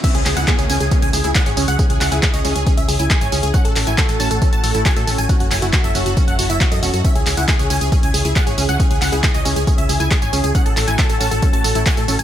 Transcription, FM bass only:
X:1
M:4/4
L:1/16
Q:1/4=137
K:C#m
V:1 name="FM bass" clef=bass
z C,, C,, C,, z C,, C,, C,, z C,, C,, C,, z G,,, C,, C,, | z C,, C,, C,, z C,, C,, C,, z C,, C,, C,, z G,,, C,, C,, | z A,,, A,,, A,,, z A,,, A,,, A,,, z A,,, A,,, A,,, z A,, A,,, A,,, | z F,,, F,,, F,,, z F,,, F,,, F,,, z F,,, F,,, F,,, z F,, E,,, F,, |
z C,, C,, C,, z C,, C,, C,, z C,, C,, C,, z G,,, C,, C,, | z C,, C,, C,, z C,, C,, C,, z C,, C,, C,, z G,,, C,, C,, | z A,,, A,,, A,,, z A,,, A,,, A,,, z A,,, A,,, A,,, z A,, A,,, A,,, |]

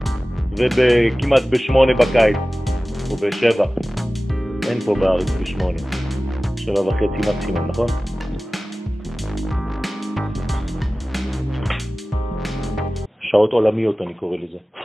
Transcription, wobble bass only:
X:1
M:4/4
L:1/16
Q:"Swing 16ths" 1/4=92
K:Fm
V:1 name="Wobble bass" clef=bass
F,,,3 C,,4 z4 F,,,3 z2 | F,,,3 z4 E,,, z6 F,,,2 | F,,,3 C,,4 z4 F,,,3 z2 | F,,,3 z4 E,,, A,,,4 z3 F,,, |
F,,,3 C,,4 z4 F,,,3 z2 |]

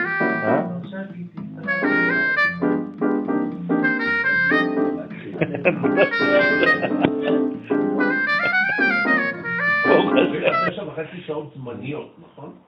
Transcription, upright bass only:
X:1
M:4/4
L:1/8
Q:"Swing" 1/4=224
K:Bbmix
V:1 name="Upright bass" clef=bass
=E,,2 =A,,,2 B,,,2 C,,2 | B,,, z A,,,2 C,,2 B,,,2 | D,,2 F,,2 G,,2 A,,2 | G,,2 F,,2 E,, z G,,2 |
F,,2 C,,2 D,,2 =A,,,2 | B,,,2 (3C,, B,,, A,,, D,, z E,,2 | F,,2 G,,2 D,2 C,2 | B,,2 G,,2 D,,2 C,,2 |
E,, z _D,,2 (3C,, B,,, G,,, B,,,2 | D,,2 C,,2 D,,2 E,,2 |]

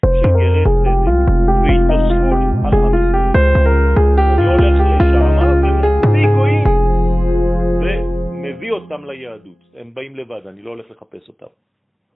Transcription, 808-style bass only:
X:1
M:4/4
L:1/16
Q:1/4=145
K:Fm
V:1 name="808-style bass" clef=bass
F,,,2 F,,4 F,,,4 C,,2 F,,,4 | F,,,8 C, F,,, F,,,6 | D,,2 D,,4 D,,4 A,, D,, D,,4 | D,,8- D,,2 A,,6 |
F,,,16 | z16 |]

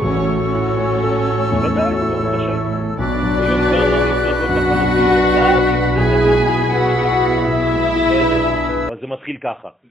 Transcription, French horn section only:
X:1
M:4/4
L:1/8
Q:1/4=81
K:A
V:1 name="French horn section"
F4 E F E2 | D F G F D4 | E F G E3 D2 |]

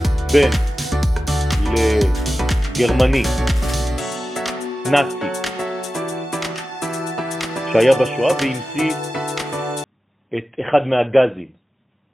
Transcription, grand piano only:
X:1
M:4/4
L:1/16
Q:"Swing 16ths" 1/4=122
K:F#phr
V:1 name="Grand piano"
[D,DFAB]2 z [D,DFAB] z3 [D,DFAd]2 z [D,DFAd]3 [D,DFAB]2 z | [B,,DFAB]2 z [B,,DFAB] z3 [B,,DFAc]2 z [B,,DFAc] [B,,DFAc]2 [B,,DFAd]3 | [F,FAce]2 z [F,FAce] z3 [F,FAcf]2 z [F,FAcf]3 [F,FAce]2 z | [E,EGBd]2 z [E,EGBd] z3 [E,EGBe]2 z [E,EGBe]3 [E,EGBd]2 z |
[D,FABd]2 z [D,FABd] z3 [D,FABe]2 z [D,FABe]3 [D,FABd]2 z |]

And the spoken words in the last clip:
בן לגרמני, נאצי, שהיה בשואה והמציא את אחד מהגזים